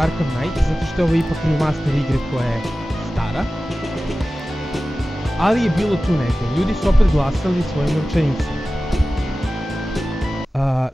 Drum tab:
CC |----------------|----------------|x---------------|----------------|
HH |x-x-x-x-x-x-x-x-|x-x-x-x---------|--x-x-x-x-x-x-x-|x-x-x-x-x-x-x-x-|
TB |----x-------x---|----x-----------|----x-------x---|----x-------x---|
SD |---oo-o-----o---|----o-------oooo|----o-o-----o---|----o-------o---|
T1 |----------------|--------o-------|----------------|----------------|
BD |o-----o-o-------|o-----o-o-o-----|o-----o-o-----o-|o-----o-o-----o-|

CC |----------------|
HH |x-x-x-x-x-x-x-x-|
TB |----x-------x---|
SD |----o-o-----o---|
T1 |----------------|
BD |o-----o-o-----o-|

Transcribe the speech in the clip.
Arkham Knight, zato što je ovo ipak remaster igre koja je stara. Ali je bilo tu negde. Ljudi su opet glasali svojim novčanicima. A,